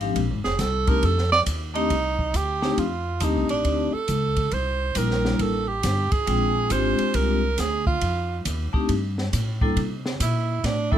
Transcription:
Already playing: G#1
0.00 F3 G#3 C4 D4 G4, ride
0.16 A#1, kick, ride
0.30 G#1
0.44 F1 G#4, snare
0.59 C2 A4, kick, snare, hi-hat pedal, ride
0.87 A3 C4 D4 D#4 G4 A#4, kick, ride
1.03 F2 A4, kick, ride
1.18 snare
1.32 D5, snare
1.46 D#2, kick, hi-hat pedal, ride
1.74 A3 C4 D4 D#4 G4, ride
1.90 C2, kick, ride
2.19 kick
2.34 D2 G4, kick, hi-hat pedal, ride
2.62 A3 C4 D4 D#4 G4, snare
2.78 F2 F4, kick, ride
3.20 D#2 A3 C4 D4 D#4 G4, kick, hi-hat pedal, ride
3.36 C2
3.49 A1 D4, ride
3.64 D2, kick, ride
3.93 A4, muted upright bass stroke
4.08 C#2, kick, hi-hat pedal, ride
4.36 kick, ride
4.51 C2 C5, kick, ride
4.95 A#1 G3 A#3 D4 E4 A#4, kick, hi-hat pedal, ride
5.11 snare
5.25 snare
5.39 A1 A4, kick, ride
5.68 G4
5.83 G1, kick, snare, hi-hat pedal, ride
6.12 G#4, muted upright bass stroke, kick, ride
6.26 A#1 G#3 C4 D4 F4 G5, kick, ride
6.70 G#1 G#3 C4 D4 F4 G4 C5, kick, hi-hat pedal, ride
6.98 muted upright bass stroke, ride
7.14 C2 A#4, kick, ride
7.58 D2 G#4, kick, snare, hi-hat pedal, ride
7.87 F4, kick
8.01 F2, kick, ride
8.45 D#2, kick, hi-hat pedal, ride
8.73 A3 C4 D4 D#4 G4, muted upright bass stroke, kick
8.89 G2, kick, ride
9.18 snare
9.33 A2, kick, hi-hat pedal, ride
9.61 G3 A#3 D4 E4 A4, kick
9.77 C3, kick, ride
10.06 snare
10.20 A#2 E4, kick, hi-hat pedal, ride
10.64 A2 D4, kick, snare, ride
10.92 G3 A#3 D4 E4 A4, kick

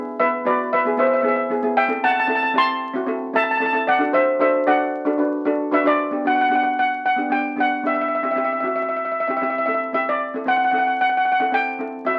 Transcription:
Already playing: B4 E5
0.20 B3 E4 B4 E5
0.45 B3 E4 F#4 B4 D5
0.73 B4 E5
0.85 B3 E4 G#4
0.97 B3 E4 B4 C5 E5
1.07 E5
1.14 E5
1.21 B3 E4 G#4 E5
1.28 E5
1.36 E5
1.50 B3 E4 G#4
1.63 B3 E4 G#4
1.77 E5 G5
1.88 C4 E4 A4
2.04 F#5 A5
2.12 A5
2.20 A5
2.27 C4 E4 A4 A5
2.35 A5
2.43 A5
2.54 C4 E4 G4
2.58 A5 C6
2.93 C4 E4 F#4
3.06 C4 E4 A4
3.33 C4 E4 A4 E5 A5
3.44 A5
3.51 A5
3.57 C4 E4 A5
3.62 A4
3.66 A5
3.73 C4 E4 A4 A5
3.87 D5 F#5
3.99 D4 F#4 A4
4.13 C5 E5
4.39 D4 F#4 A4 C5 E5
4.66 D4 F#4 A4 D5 F#5
5.05 D4 F#4 A4
5.18 D4 F#4 B4
5.45 D4 F#4 A4
5.71 D4 F#4 B4 E5
5.84 D4 F#4 C5 D5
6.11 B3 D4 G4
6.25 B3 D4 F#4 F#5
6.35 F#5
6.41 F#5
6.49 B3 D4 G4 F#5
6.55 F#5
6.63 F#5
6.79 F#5
7.06 F#5
7.16 B3 D4 G4
7.30 B3 D4 G4 G5
7.56 B3 D4 G4
7.60 F#5
7.83 B3 D4 G4 E5
7.95 E5
8.01 E5
8.08 E5
8.15 E5
8.23 C4 E4 G4 E5
8.31 E5
8.36 C4 E4 G4 E5
8.44 E5
8.53 E5
8.60 C4 E4 F#4 E5
8.68 E5
8.76 E5
8.82 E5
8.89 E5
8.96 E5
9.05 E5
9.12 E5
9.20 E5
9.27 C4 E4 G4 E5
9.37 E5
9.41 C4 E4 G4 E5
9.50 E5
9.58 E5
9.66 C4 E4 A4 E5
9.74 E5
9.93 C4 E4 G4 E5
10.09 D5
10.34 C4 E4 A4
10.46 C4 E4 C5 F#5
10.57 F#5
10.64 F#5
10.71 C4 E4 A4 F#5
10.78 F#5
10.87 F#5
11.01 F#5
11.10 F#5
11.17 F#5
11.25 F#5
11.32 F#5
11.40 C4 E4 A4 F#5
11.52 C4 E4 A4 G5
11.79 C4 E4 A4
12.05 C4 E4 F#4 E5
12.15 E5

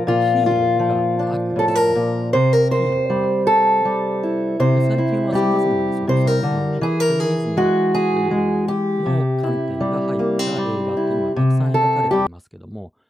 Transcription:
Already playing: F3 A#4
0.07 A#2 F4
0.46 F4
0.79 F3
1.19 D4
1.56 A2 A4
1.68 A4
1.75 A#4
1.95 A#2
2.33 C3 C5
2.53 A#4
2.71 C5
3.10 G3
3.47 A4
3.85 G3
4.23 E4
4.60 C3 C5
4.98 E4
5.32 G3 G4
6.07 C3 C5
6.27 A#4
6.43 D3
6.81 E3 G#4
7.00 A#4
7.20 G#4
7.57 G#3 F#4
7.95 G#4
8.31 G#3
8.68 G4
9.06 C3
9.43 E4
9.80 G3
10.19 A#3
10.39 C4
10.58 G3
10.97 E4
11.36 C3
11.74 A4
12.11 G3 G4

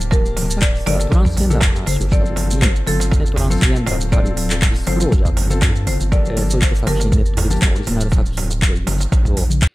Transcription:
Already playing: D1 C5
0.01 shaker
0.11 A#3 G4 A#4 A5, kick, darbuka tek, high conga, shaker
0.26 muted conga, shaker
0.37 open hi-hat, darbuka tek, high conga
0.50 muted conga, shaker
0.61 D5, kick, clap, darbuka ka, darbuka tek, shaker
0.75 shaker
0.86 G1 A#3 G4 A4 D5, open hi-hat, mid tom, muted conga, darbuka tek, high conga
1.00 darbuka ka, shaker
1.11 A#1, kick, muted conga, darbuka tek, high conga, shaker
1.25 kick, darbuka dum, shaker
1.37 open hi-hat, muted conga, darbuka tek, high conga, low conga
1.50 A#3 G4 A4, mid tom, shaker
1.61 F1, kick, clap, darbuka tek, high conga, darbuka dum, shaker
1.75 muted conga, shaker
1.86 G1 C5, open hi-hat, mid tom, darbuka tek
2.00 G1, muted conga, shaker
2.12 C4 F4 A4 D5, kick, darbuka tek, high conga, shaker
2.24 muted conga, shaker
2.36 open hi-hat, darbuka tek, high conga, low conga
2.49 muted conga, shaker
2.62 C5, kick, clap, darbuka ka, darbuka tek, shaker
2.76 shaker
2.87 G1 C4 F4 A4, open hi-hat, mid tom, muted conga, darbuka tek, high conga
3.00 darbuka ka, shaker
3.12 kick, darbuka tek, darbuka dum, shaker
3.26 shaker
3.36 open hi-hat, muted conga, darbuka ka, darbuka tek, darbuka dum, low conga
3.50 C4 F4 A4, high conga, shaker
3.62 G1, kick, clap, darbuka tek, shaker
3.75 muted conga, shaker
3.87 D1 C5, open hi-hat, darbuka tek, low conga
4.00 muted conga, shaker
4.12 C4 F4 A4 D5, kick, high conga, darbuka tek, shaker
4.25 muted conga, shaker
4.36 open hi-hat, high conga, darbuka tek
4.50 clap, muted conga, shaker
4.62 kick, clap, darbuka ka, darbuka tek, shaker
4.75 shaker
4.86 G1 C4 F4 A4 C5, open hi-hat, mid tom, muted conga, high conga, darbuka tek
5.00 darbuka ka, shaker
5.11 G1, kick, muted conga, high conga, darbuka tek, shaker
5.25 kick, darbuka dum, shaker
5.37 open hi-hat, muted conga, high conga, darbuka tek, low conga
5.50 C4 F4 A4, mid tom, shaker
5.62 G2, kick, clap, darbuka tek, high conga, darbuka dum, shaker
5.75 muted conga, shaker
5.87 G1 C5, open hi-hat, mid tom, darbuka tek
6.00 G1, muted conga, shaker
6.12 A#3 G4 A4 D5, kick, darbuka tek, high conga, shaker
6.25 muted conga, shaker
6.37 open hi-hat, darbuka tek, high conga, low conga
6.50 muted conga, shaker
6.62 C5, kick, clap, darbuka ka, darbuka tek, shaker
6.75 shaker
6.87 G1 A#3 G4 A#4 A5, open hi-hat, mid tom, muted conga, darbuka tek, high conga
7.00 darbuka ka, shaker
7.12 kick, darbuka tek, darbuka dum, shaker
7.26 shaker
7.37 open hi-hat, darbuka ka, muted conga, darbuka tek, darbuka dum, low conga
7.50 A#3 G4 A5, high conga, shaker
7.62 G1, kick, clap, darbuka tek, shaker
7.76 muted conga, shaker
7.87 D1, open hi-hat, darbuka tek, low conga
8.00 muted conga, shaker
8.12 kick, high conga, darbuka tek, shaker
8.25 muted conga, shaker
8.37 open hi-hat, high conga, darbuka tek
8.51 muted conga, shaker
8.62 kick, clap, darbuka ka, darbuka tek, shaker
8.76 shaker
8.87 G1, open hi-hat, mid tom, muted conga, high conga, darbuka tek
9.01 darbuka ka, shaker
9.12 A#1, kick, muted conga, high conga, darbuka tek, shaker
9.25 kick, darbuka dum, shaker
9.36 open hi-hat, muted conga, darbuka tek, high conga, low conga
9.50 mid tom, shaker
9.61 F1, kick, clap, high conga, darbuka tek, darbuka dum, shaker

